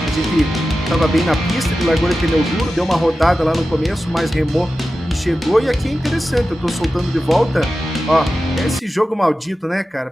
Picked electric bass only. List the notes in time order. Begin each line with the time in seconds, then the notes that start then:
0.08 G#1
0.25 G#1
0.39 G#1
0.55 G#1
0.70 G#1
0.87 C2
1.02 F2
1.17 G#1
1.33 A#1
1.50 A#1
1.65 A#1
1.80 A#1
1.97 A#1
2.12 A#1
2.28 A#1
2.44 F2
2.60 D#2
2.75 D#2
2.91 D#2
3.06 D#2
3.22 F1
3.38 F1
3.54 F1
3.69 C2
3.85 A#1
4.00 A#1
4.16 D2
4.32 C2
4.48 C2
4.63 C2
4.78 C2
4.94 F2
5.11 D#2
5.26 D#2
5.42 D#2
5.58 D#2
5.74 F1
5.90 F1
6.06 F1
6.21 F1
6.37 A#1
6.53 A#1
6.69 A#1
6.84 C2
7.00 C2
7.16 C2
7.31 C2
7.47 C2
7.63 D#2
7.79 D#2
7.95 D#2
8.11 D#2
8.27 F1
8.42 F1
8.58 F1
8.74 C2